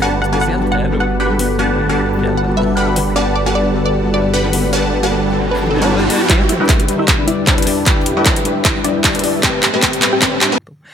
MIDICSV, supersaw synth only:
0, 0, Header, 1, 2, 480
1, 0, Start_track
1, 0, Key_signature, 1, "major"
1, 0, Tempo, 392157
1, 27, Time_signature, 4, 2, 24, 8
1, 12951, End_track
2, 0, Start_track
2, 0, Title_t, "Supersaw synth"
2, 0, Program_c, 0, 81
2, 28, Note_on_c, 0, 62, 93
2, 28, Note_on_c, 0, 67, 82
2, 28, Note_on_c, 0, 71, 87
2, 28, Note_on_c, 0, 78, 84
2, 28, Note_on_c, 0, 81, 106
2, 368, Note_off_c, 0, 62, 0
2, 368, Note_off_c, 0, 67, 0
2, 368, Note_off_c, 0, 71, 0
2, 368, Note_off_c, 0, 78, 0
2, 368, Note_off_c, 0, 81, 0
2, 399, Note_on_c, 0, 62, 78
2, 399, Note_on_c, 0, 67, 67
2, 399, Note_on_c, 0, 78, 69
2, 399, Note_on_c, 0, 81, 81
2, 400, Note_on_c, 0, 71, 69
2, 1441, Note_off_c, 0, 62, 0
2, 1441, Note_off_c, 0, 67, 0
2, 1441, Note_off_c, 0, 78, 0
2, 1441, Note_off_c, 0, 81, 0
2, 1442, Note_off_c, 0, 71, 0
2, 1467, Note_on_c, 0, 62, 76
2, 1467, Note_on_c, 0, 67, 71
2, 1467, Note_on_c, 0, 71, 71
2, 1467, Note_on_c, 0, 78, 71
2, 1467, Note_on_c, 0, 83, 84
2, 1921, Note_off_c, 0, 62, 0
2, 1921, Note_off_c, 0, 67, 0
2, 1921, Note_off_c, 0, 71, 0
2, 1921, Note_off_c, 0, 78, 0
2, 1921, Note_off_c, 0, 83, 0
2, 1946, Note_on_c, 0, 62, 92
2, 1946, Note_on_c, 0, 81, 105
2, 1947, Note_on_c, 0, 67, 85
2, 1947, Note_on_c, 0, 71, 82
2, 1947, Note_on_c, 0, 78, 89
2, 2287, Note_off_c, 0, 62, 0
2, 2287, Note_off_c, 0, 67, 0
2, 2287, Note_off_c, 0, 71, 0
2, 2287, Note_off_c, 0, 81, 0
2, 2288, Note_off_c, 0, 78, 0
2, 2318, Note_on_c, 0, 62, 77
2, 2319, Note_on_c, 0, 67, 69
2, 2319, Note_on_c, 0, 71, 71
2, 2319, Note_on_c, 0, 78, 68
2, 2319, Note_on_c, 0, 81, 84
2, 3361, Note_off_c, 0, 62, 0
2, 3361, Note_off_c, 0, 67, 0
2, 3361, Note_off_c, 0, 71, 0
2, 3361, Note_off_c, 0, 78, 0
2, 3361, Note_off_c, 0, 81, 0
2, 3387, Note_on_c, 0, 62, 77
2, 3387, Note_on_c, 0, 67, 74
2, 3387, Note_on_c, 0, 71, 70
2, 3387, Note_on_c, 0, 78, 73
2, 3387, Note_on_c, 0, 83, 86
2, 3841, Note_off_c, 0, 67, 0
2, 3841, Note_off_c, 0, 78, 0
2, 3841, Note_off_c, 0, 83, 0
2, 3842, Note_off_c, 0, 62, 0
2, 3842, Note_off_c, 0, 71, 0
2, 3866, Note_on_c, 0, 62, 96
2, 3866, Note_on_c, 0, 67, 83
2, 3867, Note_on_c, 0, 71, 87
2, 3867, Note_on_c, 0, 78, 87
2, 3867, Note_on_c, 0, 81, 99
2, 4207, Note_off_c, 0, 62, 0
2, 4207, Note_off_c, 0, 67, 0
2, 4207, Note_off_c, 0, 81, 0
2, 4208, Note_off_c, 0, 71, 0
2, 4208, Note_off_c, 0, 78, 0
2, 4239, Note_on_c, 0, 62, 73
2, 4239, Note_on_c, 0, 67, 72
2, 4239, Note_on_c, 0, 78, 72
2, 4239, Note_on_c, 0, 81, 85
2, 4240, Note_on_c, 0, 71, 67
2, 5281, Note_off_c, 0, 62, 0
2, 5281, Note_off_c, 0, 67, 0
2, 5281, Note_off_c, 0, 71, 0
2, 5281, Note_off_c, 0, 78, 0
2, 5281, Note_off_c, 0, 81, 0
2, 5307, Note_on_c, 0, 62, 82
2, 5307, Note_on_c, 0, 67, 71
2, 5307, Note_on_c, 0, 71, 75
2, 5307, Note_on_c, 0, 78, 73
2, 5307, Note_on_c, 0, 83, 87
2, 5761, Note_off_c, 0, 62, 0
2, 5761, Note_off_c, 0, 67, 0
2, 5761, Note_off_c, 0, 71, 0
2, 5761, Note_off_c, 0, 78, 0
2, 5761, Note_off_c, 0, 83, 0
2, 5787, Note_on_c, 0, 62, 90
2, 5787, Note_on_c, 0, 67, 86
2, 5787, Note_on_c, 0, 71, 84
2, 5787, Note_on_c, 0, 78, 86
2, 5787, Note_on_c, 0, 81, 103
2, 6128, Note_off_c, 0, 62, 0
2, 6128, Note_off_c, 0, 67, 0
2, 6128, Note_off_c, 0, 71, 0
2, 6128, Note_off_c, 0, 78, 0
2, 6128, Note_off_c, 0, 81, 0
2, 6159, Note_on_c, 0, 62, 78
2, 6159, Note_on_c, 0, 67, 71
2, 6159, Note_on_c, 0, 81, 86
2, 6160, Note_on_c, 0, 71, 69
2, 6160, Note_on_c, 0, 78, 73
2, 7093, Note_off_c, 0, 62, 0
2, 7093, Note_off_c, 0, 67, 0
2, 7093, Note_off_c, 0, 71, 0
2, 7093, Note_off_c, 0, 78, 0
2, 7093, Note_off_c, 0, 81, 0
2, 7119, Note_on_c, 0, 62, 81
2, 7119, Note_on_c, 0, 67, 77
2, 7119, Note_on_c, 0, 71, 77
2, 7119, Note_on_c, 0, 78, 76
2, 7119, Note_on_c, 0, 81, 89
2, 7681, Note_off_c, 0, 62, 0
2, 7681, Note_off_c, 0, 67, 0
2, 7681, Note_off_c, 0, 71, 0
2, 7681, Note_off_c, 0, 78, 0
2, 7681, Note_off_c, 0, 81, 0
2, 7706, Note_on_c, 0, 62, 94
2, 7706, Note_on_c, 0, 67, 84
2, 7706, Note_on_c, 0, 71, 85
2, 7706, Note_on_c, 0, 76, 90
2, 7706, Note_on_c, 0, 79, 100
2, 8047, Note_off_c, 0, 62, 0
2, 8047, Note_off_c, 0, 67, 0
2, 8047, Note_off_c, 0, 71, 0
2, 8047, Note_off_c, 0, 76, 0
2, 8047, Note_off_c, 0, 79, 0
2, 8079, Note_on_c, 0, 67, 69
2, 8079, Note_on_c, 0, 79, 86
2, 8080, Note_on_c, 0, 62, 75
2, 8080, Note_on_c, 0, 71, 73
2, 8080, Note_on_c, 0, 76, 69
2, 9121, Note_off_c, 0, 62, 0
2, 9121, Note_off_c, 0, 67, 0
2, 9121, Note_off_c, 0, 71, 0
2, 9121, Note_off_c, 0, 76, 0
2, 9121, Note_off_c, 0, 79, 0
2, 9146, Note_on_c, 0, 62, 79
2, 9146, Note_on_c, 0, 67, 71
2, 9146, Note_on_c, 0, 71, 72
2, 9146, Note_on_c, 0, 76, 73
2, 9146, Note_on_c, 0, 81, 88
2, 9601, Note_off_c, 0, 62, 0
2, 9601, Note_off_c, 0, 67, 0
2, 9601, Note_off_c, 0, 71, 0
2, 9601, Note_off_c, 0, 76, 0
2, 9601, Note_off_c, 0, 81, 0
2, 9626, Note_on_c, 0, 71, 85
2, 9626, Note_on_c, 0, 79, 109
2, 9627, Note_on_c, 0, 62, 93
2, 9627, Note_on_c, 0, 67, 85
2, 9627, Note_on_c, 0, 76, 86
2, 9967, Note_off_c, 0, 71, 0
2, 9967, Note_off_c, 0, 76, 0
2, 9967, Note_off_c, 0, 79, 0
2, 9968, Note_off_c, 0, 62, 0
2, 9968, Note_off_c, 0, 67, 0
2, 9998, Note_on_c, 0, 62, 80
2, 9998, Note_on_c, 0, 67, 68
2, 9998, Note_on_c, 0, 71, 73
2, 9998, Note_on_c, 0, 76, 73
2, 9998, Note_on_c, 0, 79, 82
2, 11041, Note_off_c, 0, 62, 0
2, 11041, Note_off_c, 0, 67, 0
2, 11041, Note_off_c, 0, 71, 0
2, 11041, Note_off_c, 0, 76, 0
2, 11041, Note_off_c, 0, 79, 0
2, 11066, Note_on_c, 0, 62, 80
2, 11066, Note_on_c, 0, 67, 73
2, 11066, Note_on_c, 0, 71, 75
2, 11066, Note_on_c, 0, 76, 75
2, 11066, Note_on_c, 0, 81, 86
2, 11521, Note_off_c, 0, 62, 0
2, 11521, Note_off_c, 0, 67, 0
2, 11521, Note_off_c, 0, 71, 0
2, 11521, Note_off_c, 0, 76, 0
2, 11521, Note_off_c, 0, 81, 0
2, 11546, Note_on_c, 0, 60, 89
2, 11546, Note_on_c, 0, 71, 78
2, 11546, Note_on_c, 0, 81, 92
2, 11547, Note_on_c, 0, 67, 81
2, 11547, Note_on_c, 0, 76, 78
2, 11887, Note_off_c, 0, 60, 0
2, 11887, Note_off_c, 0, 67, 0
2, 11887, Note_off_c, 0, 71, 0
2, 11887, Note_off_c, 0, 76, 0
2, 11887, Note_off_c, 0, 81, 0
2, 11917, Note_on_c, 0, 60, 76
2, 11917, Note_on_c, 0, 67, 66
2, 11917, Note_on_c, 0, 71, 65
2, 11917, Note_on_c, 0, 76, 68
2, 11917, Note_on_c, 0, 81, 82
2, 12489, Note_off_c, 0, 60, 0
2, 12489, Note_off_c, 0, 67, 0
2, 12489, Note_off_c, 0, 71, 0
2, 12489, Note_off_c, 0, 76, 0
2, 12489, Note_off_c, 0, 81, 0
2, 12505, Note_on_c, 0, 60, 93
2, 12505, Note_on_c, 0, 67, 82
2, 12505, Note_on_c, 0, 76, 83
2, 12505, Note_on_c, 0, 81, 99
2, 12506, Note_on_c, 0, 71, 83
2, 12847, Note_off_c, 0, 60, 0
2, 12847, Note_off_c, 0, 67, 0
2, 12847, Note_off_c, 0, 71, 0
2, 12847, Note_off_c, 0, 76, 0
2, 12847, Note_off_c, 0, 81, 0
2, 12877, Note_on_c, 0, 81, 80
2, 12878, Note_on_c, 0, 60, 69
2, 12878, Note_on_c, 0, 67, 66
2, 12878, Note_on_c, 0, 71, 68
2, 12878, Note_on_c, 0, 76, 66
2, 12951, Note_off_c, 0, 60, 0
2, 12951, Note_off_c, 0, 67, 0
2, 12951, Note_off_c, 0, 71, 0
2, 12951, Note_off_c, 0, 76, 0
2, 12951, Note_off_c, 0, 81, 0
2, 12951, End_track
0, 0, End_of_file